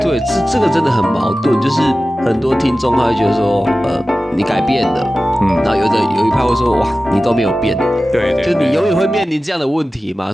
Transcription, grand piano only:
X:1
M:4/4
L:1/16
Q:1/4=182
K:Cmix
V:1 name="Grand piano"
z3 [B,DEG]3 z [B,DEG]3 z2 [B,DEB]4 | z [^B,^C^EG]3 z [B,CEG]3 z2 [B,CEG]3 z [B,CEA]2 | z3 [CEFA]3 z [CEFA]3 z2 [CEFA]4 | z [=B,DFA]3 z [B,DFA]3 z2 [B,DFA]3 z [B,DFA]2 |
z3 [B,DEG]3 z [B,DEG]3 z2 [B,DEG]4 | z [B,DEG]3 z [B,DEG]3 z2 [=B,DFA]3 z [B,DFA]2 | z3 [B,DEG]3 z [B,DEG]3 z2 [B,DEG]4 |]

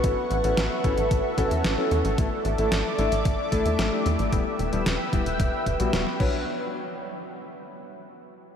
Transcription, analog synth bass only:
X:1
M:4/4
L:1/16
Q:1/4=112
K:F#phr
V:1 name="Analog synth bass" clef=bass
A,,, z A,,, A,,, A,,, z A,,, A,,, A,,, z A,,, E,, A,,, z E,, A,,, | A,,, z A,,, A,,, A,,, z A,,, A,,, A,,, z A,,, E,, A,,, z E,, A,,, | E,,, z E,,, E,,, E,,, z E,,, E,,, E,,, z E,,, B,,, E,,, z B,,,2 | z16 |]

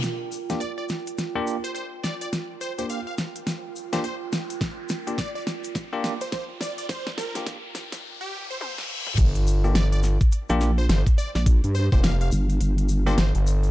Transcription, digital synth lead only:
X:1
M:4/4
L:1/16
Q:"Swing 16ths" 1/4=105
K:Gm
V:1 name="Digital synth lead"
z4 d d z4 z c c z d d | z2 c c f f z4 z c c z3 | z4 d d z4 z c c z d d | c z B z6 G2 c c z3 |
z4 d d z4 z c c z d d | z2 c c f f z4 z c c z3 |]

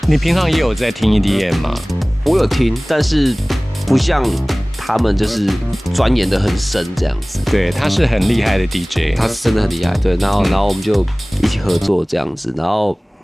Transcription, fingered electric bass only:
X:1
M:4/4
L:1/16
Q:1/4=121
K:Ablyd
V:1 name="Fingered electric bass" clef=bass
C,, z C,,2 G,, z3 B,,,2 B,, z B,,, B,, z F,, | A,,, z A,,,2 E,, z3 G,,, z2 G,,, z3 G,, | C,, z C,,2 G,, z3 B,,,2 B,, z B,,, B,, z F,, | A,,, z A,,,2 E,, z3 G,,, z2 G,,, G,,,3 G,, |
C,, z C,,2 G,, z3 B,,,2 B,, z B,,, B,, z F,, | A,,, z A,,,2 E,, z3 G,,, z2 G,,, G,,,3 G,, |]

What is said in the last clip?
你平常也有在听 EDM 吗？我有听，但是不像他们就是钻研的很深这样子。对，他是很厉害的 DJ。他是真的很厉害，对，然嗯后、然后我们就一起合作这样子，然后